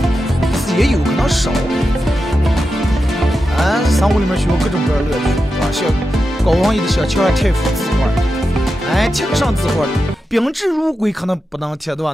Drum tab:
HH |x-x-x-x-x-x-x-x-|x-x-x-x-x-x-x-x-|x-x-x-x-x-x-x-x-|x-x-x-x-x-x-x-x-|
CP |----x-------x---|----x-------x---|----x-------x---|----x-------x---|
SD |----o-------o---|----o-------o---|----o-------o---|----o-------o---|
BD |o--o--o---o---o-|o--o--o---o-----|o--o--o---o---o-|o--o--o---o-----|

HH |x-x-x-x-x-x-x-x-|
CP |----x-------x---|
SD |----o-------o---|
BD |o--o--o---o---o-|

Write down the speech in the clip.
但是也有可能少。啊，生活里面需要各种各样乐趣，对吧？像高王爷的小乔太傅字画，哎，贴个上字画。宾至如归可能不能贴对吧？